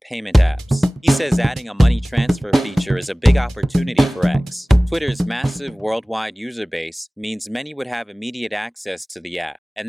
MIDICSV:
0, 0, Header, 1, 2, 480
1, 0, Start_track
1, 0, Tempo, 484653
1, 349, Time_signature, 6, 3, 24, 8
1, 8365, End_track
2, 0, Start_track
2, 0, Title_t, "Drums"
2, 343, Note_on_c, 9, 63, 84
2, 343, Note_on_c, 9, 64, 80
2, 347, Note_on_c, 9, 42, 77
2, 350, Note_on_c, 9, 36, 99
2, 442, Note_off_c, 9, 63, 0
2, 442, Note_off_c, 9, 64, 0
2, 446, Note_off_c, 9, 42, 0
2, 449, Note_off_c, 9, 36, 0
2, 587, Note_on_c, 9, 42, 50
2, 686, Note_off_c, 9, 42, 0
2, 703, Note_on_c, 9, 64, 68
2, 802, Note_off_c, 9, 64, 0
2, 824, Note_on_c, 9, 63, 79
2, 824, Note_on_c, 9, 64, 25
2, 827, Note_on_c, 9, 42, 57
2, 923, Note_off_c, 9, 63, 0
2, 923, Note_off_c, 9, 64, 0
2, 926, Note_off_c, 9, 42, 0
2, 951, Note_on_c, 9, 64, 25
2, 1050, Note_off_c, 9, 64, 0
2, 1063, Note_on_c, 9, 42, 78
2, 1069, Note_on_c, 9, 64, 85
2, 1071, Note_on_c, 9, 38, 89
2, 1162, Note_off_c, 9, 42, 0
2, 1168, Note_off_c, 9, 64, 0
2, 1170, Note_off_c, 9, 38, 0
2, 1305, Note_on_c, 9, 63, 84
2, 1307, Note_on_c, 9, 42, 58
2, 1404, Note_off_c, 9, 63, 0
2, 1406, Note_off_c, 9, 42, 0
2, 1429, Note_on_c, 9, 64, 68
2, 1528, Note_off_c, 9, 64, 0
2, 1546, Note_on_c, 9, 64, 27
2, 1548, Note_on_c, 9, 42, 61
2, 1645, Note_off_c, 9, 64, 0
2, 1647, Note_off_c, 9, 42, 0
2, 1782, Note_on_c, 9, 63, 90
2, 1782, Note_on_c, 9, 64, 84
2, 1787, Note_on_c, 9, 42, 83
2, 1789, Note_on_c, 9, 36, 90
2, 1881, Note_off_c, 9, 63, 0
2, 1881, Note_off_c, 9, 64, 0
2, 1887, Note_off_c, 9, 42, 0
2, 1888, Note_off_c, 9, 36, 0
2, 2031, Note_on_c, 9, 42, 59
2, 2130, Note_off_c, 9, 42, 0
2, 2152, Note_on_c, 9, 64, 67
2, 2251, Note_off_c, 9, 64, 0
2, 2269, Note_on_c, 9, 63, 84
2, 2269, Note_on_c, 9, 64, 28
2, 2272, Note_on_c, 9, 42, 54
2, 2368, Note_off_c, 9, 63, 0
2, 2368, Note_off_c, 9, 64, 0
2, 2371, Note_off_c, 9, 42, 0
2, 2391, Note_on_c, 9, 64, 26
2, 2490, Note_off_c, 9, 64, 0
2, 2507, Note_on_c, 9, 64, 82
2, 2509, Note_on_c, 9, 42, 75
2, 2517, Note_on_c, 9, 38, 96
2, 2606, Note_off_c, 9, 64, 0
2, 2608, Note_off_c, 9, 42, 0
2, 2616, Note_off_c, 9, 38, 0
2, 2745, Note_on_c, 9, 63, 86
2, 2750, Note_on_c, 9, 42, 56
2, 2844, Note_off_c, 9, 63, 0
2, 2849, Note_off_c, 9, 42, 0
2, 2873, Note_on_c, 9, 64, 59
2, 2972, Note_off_c, 9, 64, 0
2, 2993, Note_on_c, 9, 42, 55
2, 2996, Note_on_c, 9, 64, 26
2, 3092, Note_off_c, 9, 42, 0
2, 3095, Note_off_c, 9, 64, 0
2, 3224, Note_on_c, 9, 42, 67
2, 3226, Note_on_c, 9, 36, 101
2, 3239, Note_on_c, 9, 63, 83
2, 3239, Note_on_c, 9, 64, 85
2, 3323, Note_off_c, 9, 42, 0
2, 3325, Note_off_c, 9, 36, 0
2, 3338, Note_off_c, 9, 63, 0
2, 3338, Note_off_c, 9, 64, 0
2, 3462, Note_on_c, 9, 42, 55
2, 3561, Note_off_c, 9, 42, 0
2, 3597, Note_on_c, 9, 64, 63
2, 3696, Note_off_c, 9, 64, 0
2, 3707, Note_on_c, 9, 42, 59
2, 3712, Note_on_c, 9, 63, 85
2, 3712, Note_on_c, 9, 64, 28
2, 3806, Note_off_c, 9, 42, 0
2, 3811, Note_off_c, 9, 63, 0
2, 3811, Note_off_c, 9, 64, 0
2, 3839, Note_on_c, 9, 64, 26
2, 3938, Note_off_c, 9, 64, 0
2, 3940, Note_on_c, 9, 42, 68
2, 3948, Note_on_c, 9, 38, 96
2, 3951, Note_on_c, 9, 64, 72
2, 4039, Note_off_c, 9, 42, 0
2, 4047, Note_off_c, 9, 38, 0
2, 4050, Note_off_c, 9, 64, 0
2, 4183, Note_on_c, 9, 42, 54
2, 4191, Note_on_c, 9, 63, 75
2, 4282, Note_off_c, 9, 42, 0
2, 4290, Note_off_c, 9, 63, 0
2, 4302, Note_on_c, 9, 64, 62
2, 4401, Note_off_c, 9, 64, 0
2, 4422, Note_on_c, 9, 42, 59
2, 4429, Note_on_c, 9, 64, 25
2, 4521, Note_off_c, 9, 42, 0
2, 4528, Note_off_c, 9, 64, 0
2, 4660, Note_on_c, 9, 42, 74
2, 4663, Note_on_c, 9, 36, 104
2, 4666, Note_on_c, 9, 63, 76
2, 4666, Note_on_c, 9, 64, 81
2, 4759, Note_off_c, 9, 42, 0
2, 4762, Note_off_c, 9, 36, 0
2, 4765, Note_off_c, 9, 63, 0
2, 4765, Note_off_c, 9, 64, 0
2, 4894, Note_on_c, 9, 42, 57
2, 4993, Note_off_c, 9, 42, 0
2, 5031, Note_on_c, 9, 64, 63
2, 5130, Note_off_c, 9, 64, 0
2, 5142, Note_on_c, 9, 42, 61
2, 5148, Note_on_c, 9, 63, 83
2, 5241, Note_off_c, 9, 42, 0
2, 5247, Note_off_c, 9, 63, 0
2, 5385, Note_on_c, 9, 64, 82
2, 5390, Note_on_c, 9, 38, 53
2, 5484, Note_off_c, 9, 64, 0
2, 5489, Note_off_c, 9, 38, 0
2, 5501, Note_on_c, 9, 63, 50
2, 5600, Note_off_c, 9, 63, 0
2, 5618, Note_on_c, 9, 63, 56
2, 5625, Note_on_c, 9, 48, 71
2, 5717, Note_off_c, 9, 63, 0
2, 5724, Note_off_c, 9, 48, 0
2, 5740, Note_on_c, 9, 63, 55
2, 5741, Note_on_c, 9, 47, 61
2, 5839, Note_off_c, 9, 63, 0
2, 5840, Note_off_c, 9, 47, 0
2, 5856, Note_on_c, 9, 64, 67
2, 5868, Note_on_c, 9, 45, 84
2, 5955, Note_off_c, 9, 64, 0
2, 5967, Note_off_c, 9, 45, 0
2, 5973, Note_on_c, 9, 64, 68
2, 5987, Note_on_c, 9, 43, 80
2, 6072, Note_off_c, 9, 64, 0
2, 6086, Note_off_c, 9, 43, 0
2, 8365, End_track
0, 0, End_of_file